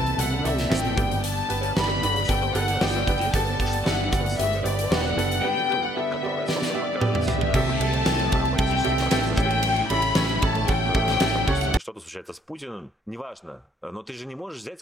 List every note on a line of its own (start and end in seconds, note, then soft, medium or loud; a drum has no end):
0.00 0.14 C2 medium
0.00 0.99 C3 medium
0.00 0.95 E3 medium
0.00 0.95 A3 medium
0.00 0.19 C4 medium
0.00 0.95 C4 medium
0.00 7.50 G4 medium
0.00 0.19 A4 medium
0.00 0.13 B4 medium
0.00 0.20 E5 medium
0.00 0.20 A5 medium
0.07 closed hi-hat soft
0.18 0.40 C2 loud
0.18 0.39 C4 medium
0.18 0.39 A4 medium
0.18 0.39 E5 medium
0.18 0.46 F#5 medium
0.18 closed hi-hat medium
0.44 0.66 C2 medium
0.44 0.64 C4 medium
0.44 0.65 A4 medium
0.44 0.65 D5 medium
0.44 0.73 E5 medium
0.44 closed hi-hat medium
0.58 snare soft
0.58 closed hi-hat soft
0.70 0.92 A1 medium
0.70 0.90 C4 medium
0.70 0.91 A4 medium
0.70 0.91 E5 medium
0.70 1.25 G5 medium
0.70 snare loud
0.85 closed hi-hat soft
0.97 1.41 G1 loud
0.97 1.72 G2 medium
0.97 7.50 D3 medium
0.97 7.50 G3 medium
0.97 1.39 B3 medium
0.97 7.50 B3 medium
0.97 1.40 G4 medium
0.97 1.40 D5 medium
0.97 kick loud
0.97 closed hi-hat medium
1.11 closed hi-hat medium
1.24 1.74 A5 medium
1.24 closed hi-hat medium
1.37 closed hi-hat soft
1.49 1.72 G1 medium
1.49 1.69 B3 medium
1.49 1.69 G4 medium
1.49 1.70 B4 medium
1.49 closed hi-hat medium
1.63 closed hi-hat medium
1.76 1.98 G1 medium
1.76 1.96 B3 medium
1.76 1.96 G4 medium
1.76 1.97 D5 medium
1.76 2.30 B5 loud
1.76 snare loud
2.02 2.24 G1 medium
2.02 2.22 B3 medium
2.02 2.22 G4 medium
2.02 2.23 D5 medium
2.02 closed hi-hat medium
2.16 closed hi-hat soft
2.28 2.51 G1 loud
2.28 2.48 B3 medium
2.28 2.49 G4 medium
2.28 2.49 A4 medium
2.28 2.56 G5 medium
2.28 kick medium
2.28 closed hi-hat medium
2.42 closed hi-hat soft
2.54 2.76 G1 medium
2.54 2.75 B3 medium
2.54 2.75 G4 medium
2.54 2.75 A4 medium
2.54 2.82 F#5 medium
2.54 closed hi-hat medium
2.68 closed hi-hat soft
2.81 3.03 G1 medium
2.81 3.01 B3 medium
2.81 3.02 G4 medium
2.81 3.02 D5 loud
2.81 3.34 G5 medium
2.81 snare loud
2.94 closed hi-hat soft
3.07 3.29 F#1 medium
3.07 3.83 G2 medium
3.07 3.27 B3 medium
3.07 3.28 G4 medium
3.07 3.28 B4 medium
3.07 kick medium
3.07 closed hi-hat medium
3.21 closed hi-hat medium
3.34 3.55 G1 loud
3.34 3.54 B3 medium
3.34 3.54 G4 medium
3.34 3.54 A4 loud
3.34 3.86 A5 medium
3.34 kick medium
3.34 closed hi-hat medium
3.47 closed hi-hat soft
3.60 3.81 G1 medium
3.60 3.80 B3 medium
3.60 3.80 G4 medium
3.60 3.81 D5 medium
3.60 kick medium
3.60 closed hi-hat medium
3.73 closed hi-hat medium
3.86 4.08 G1 loud
3.86 4.06 B3 medium
3.86 4.06 G4 medium
3.86 4.07 E5 medium
3.86 4.39 F#5 medium
3.86 snare medium
4.11 4.34 G1 loud
4.11 4.32 B3 medium
4.11 4.32 G4 medium
4.11 4.33 D5 medium
4.11 kick medium
4.11 closed hi-hat medium
4.26 closed hi-hat soft
4.38 4.61 G1 loud
4.38 4.58 B3 medium
4.38 4.59 G4 medium
4.38 4.59 D5 medium
4.38 4.64 E5 medium
4.38 closed hi-hat medium
4.53 closed hi-hat soft
4.64 4.87 G1 loud
4.64 4.84 B3 medium
4.64 4.84 G4 medium
4.64 4.85 D5 medium
4.64 4.90 D5 medium
4.64 closed hi-hat medium
4.79 closed hi-hat medium
4.91 5.13 E1 medium
4.91 5.11 B3 medium
4.91 5.11 G4 medium
4.91 5.12 D5 medium
4.91 5.45 F#5 medium
4.91 snare loud
5.17 5.39 F#1 medium
5.17 5.92 G2 medium
5.17 5.37 B3 medium
5.17 5.38 G4 medium
5.17 5.38 A4 medium
5.17 closed hi-hat medium
5.31 closed hi-hat medium
5.43 5.63 B3 medium
5.43 5.64 G4 medium
5.43 5.64 B4 loud
5.43 5.84 G5 loud
5.69 5.89 B3 medium
5.69 5.90 G4 medium
5.69 5.90 B4 medium
5.85 5.97 F#5 medium
5.96 6.16 B3 medium
5.96 6.17 G4 medium
5.96 6.17 A4 medium
5.96 6.50 E5 medium
6.22 6.42 B3 medium
6.22 6.43 G4 medium
6.22 6.43 D5 medium
6.48 6.68 B3 medium
6.48 6.68 G4 medium
6.48 6.69 D5 medium
6.48 7.28 D5 medium
6.48 snare medium
6.62 snare soft
6.74 6.94 B3 medium
6.74 6.95 G4 medium
6.74 6.95 E5 medium
7.00 7.21 B3 loud
7.00 7.21 G4 medium
7.00 7.21 D5 loud
7.00 mid tom medium
7.15 mid tom medium
7.27 7.47 B3 medium
7.27 7.47 G4 medium
7.27 7.48 D5 loud
7.27 7.77 E5 medium
7.27 floor tom medium
7.41 floor tom medium
7.54 7.76 C2 loud
7.54 8.29 C3 medium
7.54 9.37 C3 medium
7.54 9.36 G3 medium
7.54 9.36 A3 medium
7.54 7.74 C4 loud
7.54 11.71 E4 medium
7.54 7.74 G4 loud
7.54 7.74 A4 medium
7.54 7.75 E5 loud
7.54 kick medium
7.54 crash medium
7.80 8.02 C2 loud
7.80 8.00 C4 medium
7.80 8.01 G4 medium
7.80 8.01 A4 medium
7.80 8.01 E5 medium
7.80 8.56 A5 medium
7.80 ride medium
7.93 ride soft
8.05 8.28 C2 medium
8.05 8.26 C4 medium
8.05 8.26 G4 medium
8.05 8.26 A4 medium
8.05 8.27 G5 medium
8.05 snare medium
8.05 ride medium
8.19 ride soft
8.32 8.54 C2 loud
8.32 8.53 C4 medium
8.32 8.53 G4 medium
8.32 8.53 A4 medium
8.32 8.54 E5 medium
8.32 kick loud
8.32 ride medium
8.45 ride soft
8.58 8.81 C2 loud
8.58 8.79 C4 medium
8.58 8.79 G4 medium
8.58 8.79 A4 medium
8.58 8.80 E5 medium
8.58 9.11 G5 medium
8.58 kick medium
8.58 ride medium
8.71 ride soft
8.84 9.08 C2 loud
8.84 9.05 C4 medium
8.84 9.05 G4 medium
8.84 9.05 A4 medium
8.84 9.06 E5 loud
8.84 ride medium
8.98 snare soft
8.98 ride soft
9.11 9.33 A1 medium
9.11 9.32 C4 medium
9.11 9.32 G4 medium
9.11 9.32 A4 medium
9.11 9.32 E5 loud
9.11 9.24 G5 medium
9.11 snare loud
9.11 ride medium
9.23 ride soft
9.37 9.81 A1 loud
9.37 10.13 A2 medium
9.37 11.72 C#3 medium
9.37 11.72 G3 medium
9.37 11.77 A3 medium
9.37 9.80 C#4 medium
9.37 9.80 G4 medium
9.37 9.80 A4 medium
9.37 9.80 E5 medium
9.37 9.87 G5 loud
9.37 kick medium
9.37 ride medium
9.51 ride medium
9.63 ride medium
9.76 ride soft
9.90 10.12 A1 loud
9.90 10.10 C#4 medium
9.90 10.10 G4 medium
9.90 10.11 A4 medium
9.90 10.11 E5 medium
9.90 10.44 B5 loud
9.90 ride medium
10.02 ride medium
10.15 10.38 A1 loud
10.15 10.36 C#4 medium
10.15 10.36 G4 medium
10.15 10.36 A4 medium
10.15 10.36 C#5 medium
10.15 snare loud
10.15 ride medium
10.29 ride soft
10.42 10.65 A1 loud
10.42 10.62 C#4 medium
10.42 10.62 G4 medium
10.42 10.63 A4 medium
10.42 10.63 E5 medium
10.42 10.70 A5 medium
10.42 kick loud
10.42 ride medium
10.55 ride soft
10.68 10.91 A1 loud
10.68 10.88 C#4 medium
10.68 10.88 G4 medium
10.68 10.89 A4 medium
10.68 10.89 F#5 medium
10.68 11.49 G5 loud
10.68 kick medium
10.68 ride medium
10.94 11.17 A1 loud
10.94 11.15 C#4 medium
10.94 11.15 G4 medium
10.94 11.15 A4 medium
10.94 11.16 E5 medium
10.94 kick loud
10.94 ride medium
11.08 snare soft
11.08 ride soft
11.20 11.43 A1 medium
11.20 11.41 C#4 medium
11.20 11.41 G4 medium
11.20 11.41 A4 medium
11.20 11.41 E5 loud
11.20 snare loud
11.20 ride medium
11.47 11.69 C#2 medium
11.47 11.68 C#4 medium
11.47 11.67 G4 medium
11.47 11.68 A4 medium
11.47 11.68 C#5 medium
11.47 11.77 F#5 medium
11.47 kick medium
11.47 ride medium
11.61 ride medium
11.74 11.77 D2 loud
11.74 11.77 D4 loud
11.74 11.77 F#4 loud
11.74 kick loud
11.74 ride medium